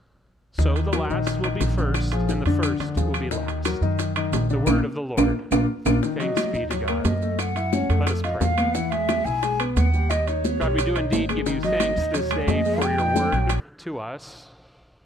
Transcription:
0.58 D#2 D#3 D#4 D#5, high bongo, maracas
0.76 high bongo, high timbale, maracas
0.93 F#3 F#4 A#4, high bongo, high timbale, claves, maracas
1.09 A#1 D#3 D#4 D#5, high bongo, maracas
1.27 high bongo, high timbale, maracas
1.44 D#3 D#4 D#5, high timbale, claves, maracas
1.60 A#1, high bongo, low bongo, high timbale, maracas
1.78 D3 D4 D5, high bongo, maracas
1.94 high bongo, high timbale, claves, maracas
2.12 F3 F4 G#4, high bongo, high timbale, maracas
2.29 high bongo, maracas
2.46 F2 D3 D4 D5, high bongo, high timbale, maracas
2.63 high bongo, high timbale, claves, maracas
2.79 F2 D3 D4 D5, high timbale, maracas
2.96 D#2 F3 F4 G#4, high bongo, low bongo, maracas
3.14 high bongo, high timbale, claves, maracas
3.31 D#3 D#4 D#5, high bongo, maracas
3.48 high bongo, high timbale, maracas
3.65 F#3 F#4 A#4, high bongo, high timbale, claves, maracas
3.81 F#2 D#3 D#4 D#5, high bongo, maracas
3.99 high bongo, high timbale, maracas
4.16 D#3 D#4 D#5, high timbale, claves, maracas
4.32 A#1, high bongo, low bongo, high timbale, low timbale, maracas
4.50 D3 D4 D5, high bongo, maracas
4.66 A#1 A#3 D4 F4, low bongo, high timbale, claves, maracas
5.17 A#1 A#3 D4 F4, low bongo, high timbale, claves, maracas
5.51 A#1 A#3 D4 F4, low bongo, high timbale, claves, maracas
5.85 A#1 A#3 D4 F4, low bongo, high timbale, claves, maracas
6.03 D#3 D#4, high bongo, high conga, maracas
6.20 F#3 F#4 D#5, high bongo, high conga, high timbale, maracas
6.37 high bongo, high conga, high timbale, claves, maracas
6.54 D#2 D#4 D#5, high bongo, maracas
6.71 F#3 F#4 C#5, high bongo, high conga, high timbale, maracas
6.88 A#3 A#4, high conga, high timbale, claves, maracas
7.04 F#2 D#5, high bongo, low bongo, high conga, high timbale, low timbale, maracas
7.22 A3 A4, high bongo, maracas
7.39 F#5, high bongo, high conga, high timbale, claves, maracas
7.56 E4 E5, high bongo, high conga, high timbale, maracas
7.73 C#4 C#5, high bongo, high conga, maracas
7.89 F2 A3 A4, high bongo, high timbale, maracas
8.07 high bongo, high conga, high timbale, claves, maracas
8.24 F4 D#5 F5, high conga, high timbale, maracas
8.40 E2 F5, high bongo, low bongo, high conga, low timbale, maracas
8.58 B3 B4, high bongo, high conga, high timbale, claves, maracas
8.73 E3 E4 F#5, high bongo, high conga, maracas
8.91 G#3 G#4 E5, high bongo, high conga, high timbale, maracas
9.09 high bongo, high conga, high timbale, claves, maracas
9.25 B1 E4 E5 G#5, high bongo, maracas
9.43 G#3 G#4, high bongo, high conga, high timbale, maracas
9.60 B3 B4, high conga, high timbale, claves, maracas
9.76 D#2 F#5, high bongo, low bongo, high conga, high timbale, maracas
9.93 G3 G4, high bongo, maracas
10.10 D#5, high bongo, high conga, high timbale, claves, maracas
10.27 D#4 C#5 D#5, high bongo, high conga, high timbale, maracas
10.45 B3 B4, high bongo, high conga, maracas
10.61 B1 G3 G4, high bongo, high timbale, maracas
10.78 high bongo, high conga, high timbale, claves, maracas
10.95 D#4 D#5, high conga, high timbale, maracas
11.12 G#1, high bongo, low bongo, high conga, low timbale, maracas
11.29 G#3 G#4, high bongo, high conga, high timbale, claves, maracas
11.46 D#3 D#4, high bongo, high conga, maracas
11.63 F#3 F#4 D#5, high bongo, high conga, high timbale, maracas
11.80 high bongo, high conga, high timbale, claves, maracas
11.97 D#2 D#4 D#5, high bongo, maracas
12.14 F#3 F#4 C#5, high bongo, high conga, high timbale, maracas
12.31 G#3 G#4, high conga, high timbale, claves, maracas
12.41 C#5
12.47 F2 D#5, high bongo, low bongo, high conga, high timbale, low timbale, maracas
12.65 G#3 G#4, high bongo, high conga, maracas
12.82 G5, high bongo, high conga, high timbale, claves, maracas
12.98 D#4 D#5, high bongo, high conga, high timbale, maracas
13.16 C4 C5, high bongo, high conga, maracas
13.32 A#1 F#3 F#4, high bongo, high timbale, maracas
13.49 high bongo, high conga, high timbale, claves, maracas

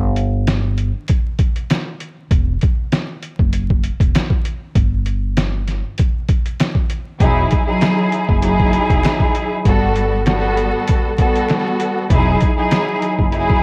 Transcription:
Already playing: G1
0.16 closed hi-hat
0.47 snare, closed hi-hat
0.78 closed hi-hat
1.08 kick, closed hi-hat
1.39 kick, closed hi-hat
1.56 closed hi-hat
1.70 snare, closed hi-hat
2.00 closed hi-hat
2.31 E1, kick, closed hi-hat
2.61 kick, closed hi-hat
2.92 snare, closed hi-hat
3.23 closed hi-hat
3.39 F#1, kick
3.53 closed hi-hat
3.70 kick
3.83 closed hi-hat
4.00 E1, kick, closed hi-hat
4.15 snare, closed hi-hat
4.30 kick
4.45 closed hi-hat
4.75 G1, kick, closed hi-hat
5.06 closed hi-hat
5.37 snare, closed hi-hat
5.67 snare, closed hi-hat
5.98 kick, closed hi-hat
6.29 kick, closed hi-hat
6.46 closed hi-hat
6.60 snare, closed hi-hat
6.75 kick
6.90 closed hi-hat
7.20 E1 F#3 D#4 E4 G#4, kick, closed hi-hat
7.51 kick, closed hi-hat
7.66 F#3 D#4 E4 G#4
7.81 finger snap, snare, closed hi-hat
8.12 closed hi-hat
8.29 F#1, kick
8.42 F#3 D#4 E4 G#4, closed hi-hat
8.60 kick
8.73 closed hi-hat
8.90 E1, kick, closed hi-hat
9.03 finger snap, snare, closed hi-hat
9.20 kick
9.35 closed hi-hat
9.65 G1 G3 B3 F#4 A4, kick, closed hi-hat
9.96 closed hi-hat
10.26 G3 B3 F#4 A4, finger snap, snare, closed hi-hat
10.57 closed hi-hat
10.87 kick, closed hi-hat
11.18 G3 B3 F#4 A4, kick, closed hi-hat
11.35 closed hi-hat
11.48 finger snap, snare, closed hi-hat
11.80 closed hi-hat
12.10 E1 F#3 D#4 E4 G#4, kick, closed hi-hat
12.41 kick, closed hi-hat
12.56 F#3 D#4 E4 G#4
12.71 finger snap, snare, closed hi-hat
13.02 closed hi-hat
13.19 F#1, kick
13.32 F#3 D#4 E4 G#4, closed hi-hat
13.50 kick

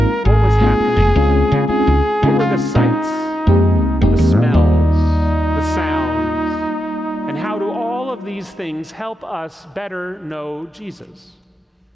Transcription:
Already playing: A#4
0.25 G#1 G#4
0.61 G#3 A#3 C4 D#4 F4
0.80 muted fretless electric bass stroke
0.97 F1
1.16 C#2 G#3 C4 C#4 D#4 F4
1.52 C#3
1.68 G#3 C4 C#4 D#4 F4 G#4, muted fretless electric bass stroke
1.87 C#2
2.22 C#3 G#3 C4 C#4 D#4 F4
2.39 F4
2.75 A#2 G#3 C4 C#4 D#4 F4
3.46 F2 G#3 A#3 C4 D#4 G4
3.82 C2
4.01 F1 G#3 A#3 C4 D#4 G4
4.19 D#2
4.37 A#2
4.52 D#2 G3 A#3 D#4 D5
4.57 F4

